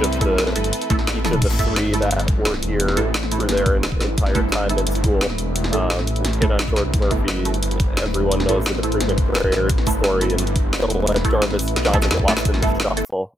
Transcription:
Already playing: C2 A3 C4 E4 A4 B4 E5
0.04 closed hi-hat
0.13 closed hi-hat
0.21 A3 E4 A4, kick, closed hi-hat
0.29 B1
0.38 snare, closed hi-hat
0.47 snare
0.56 G1 A3 E4 A4, closed hi-hat
0.64 closed hi-hat
0.73 closed hi-hat
0.81 closed hi-hat
0.90 A1 A3 E4 A4, kick, closed hi-hat
0.99 snare
1.07 snare, closed hi-hat
1.25 A3 E4 A4, snare, closed hi-hat, high tom
1.33 closed hi-hat, mid tom
1.42 A1 A3 E4 B4 C5, kick, closed hi-hat, crash
1.50 snare
1.59 G1 A3 E4 A4, kick, closed hi-hat
1.76 snare, closed hi-hat
1.94 A3 E4 A4, closed hi-hat
2.02 closed hi-hat
2.11 G1, closed hi-hat
2.19 closed hi-hat
2.28 kick, closed hi-hat
2.45 snare, closed hi-hat
2.54 snare
2.63 E1, closed hi-hat
2.80 closed hi-hat
2.88 snare
2.97 A1 A3 E4 A4, closed hi-hat
3.14 snare, closed hi-hat
3.23 snare
3.31 A3 E4 A4, closed hi-hat
3.40 closed hi-hat
3.49 G1, snare, closed hi-hat
3.57 closed hi-hat
3.66 kick, closed hi-hat
3.83 snare, closed hi-hat
3.92 kick
4.00 A1, snare, closed hi-hat
4.18 A1 E5, kick, closed hi-hat
4.26 snare
4.35 G1 A3 E4 A4, kick, closed hi-hat
4.52 snare, closed hi-hat
4.69 A3 E4 A4, closed hi-hat
4.78 closed hi-hat
4.87 G1, closed hi-hat
4.95 closed hi-hat
5.04 kick, closed hi-hat
5.21 snare, closed hi-hat
5.30 snare
5.38 E1, closed hi-hat
5.56 closed hi-hat
5.64 snare
5.73 A1 A3 E4 A4, closed hi-hat
5.90 snare, closed hi-hat
5.99 snare
6.07 closed hi-hat
6.16 closed hi-hat
6.25 A1, snare, closed hi-hat
6.33 closed hi-hat
6.42 A3 E4 A4, kick, closed hi-hat
6.59 snare, closed hi-hat
6.68 kick
6.76 C2, snare, closed hi-hat
6.94 A1 C5, kick, closed hi-hat
7.02 snare
7.11 G1 A3 E4 A4, kick, closed hi-hat
7.28 snare, closed hi-hat
7.45 A3 E4 A4, closed hi-hat
7.54 closed hi-hat
7.63 G1, closed hi-hat
7.71 closed hi-hat
7.80 kick, closed hi-hat
7.97 snare, closed hi-hat
8.06 snare
8.14 E1, closed hi-hat
8.32 closed hi-hat
8.40 snare
8.49 A1 A3 E4 A4, closed hi-hat
8.66 snare, closed hi-hat
8.75 snare
8.83 A3 E4 A4, closed hi-hat
8.92 closed hi-hat
9.00 G1, snare, closed hi-hat
9.09 closed hi-hat
9.18 kick, closed hi-hat
9.35 snare, closed hi-hat
9.44 kick
9.52 A1, snare, closed hi-hat
9.69 A1 E5, kick, closed hi-hat
9.78 snare
9.87 G1 A3 E4 A4, kick, closed hi-hat
10.04 snare, closed hi-hat
10.21 A3 E4 A4, closed hi-hat
10.30 closed hi-hat
10.38 G1, closed hi-hat
10.47 closed hi-hat
10.56 kick, closed hi-hat
10.73 snare, closed hi-hat
10.82 snare
10.90 E1, closed hi-hat
11.07 closed hi-hat
11.16 snare, closed hi-hat
11.25 A1 A3 E4 A4, kick, closed hi-hat
11.42 snare, closed hi-hat
11.50 snare
11.59 closed hi-hat
11.68 closed hi-hat
11.76 B1, snare, closed hi-hat
11.85 snare, closed hi-hat
11.94 A3 E4 A4, kick, closed hi-hat
12.02 snare
12.11 E2, snare, closed hi-hat
12.19 kick
12.28 A1 A3 E4 A4, snare, closed hi-hat
12.37 snare, closed hi-hat
12.45 A1 C5, kick, closed hi-hat
12.54 snare
12.63 G1 A3 E4 A4, kick, closed hi-hat
12.80 snare, closed hi-hat
12.97 A3 E4 A4, closed hi-hat

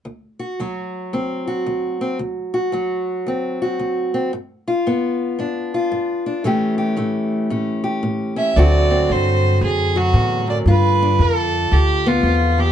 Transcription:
0.05 D2
0.39 F#4
0.60 D2 F#3
1.13 D2 C4
1.47 F#4
1.66 D2
2.01 C4
2.19 D2
2.54 F#4
2.72 D2 F#3
3.27 D2 C4
3.62 F#4
3.79 D2
4.14 C4
4.33 G2
4.68 F4
4.86 G2 B3
5.39 G2 D4
5.74 F4
5.92 G2
6.26 D4
6.44 A2 E3 A3 C#4 G4
6.78 G4
6.97 A2 A3
7.50 A2 C#4
7.84 G4
8.03 A2
8.36 C#4 E5
8.56 D2 D3 F#3 C4 F#4 D5
8.90 C4
9.09 D2 G2 C5
9.61 D2 F#2 G#4
9.96 F#3 F#4
10.13 E2 A2
10.47 F#2 D5
10.66 G2 F4 B4
11.02 D4
11.19 F2 G2 A4
11.71 D2 G2 G4
12.06 B3 F4
12.23 E2 F2
12.58 E2 G4

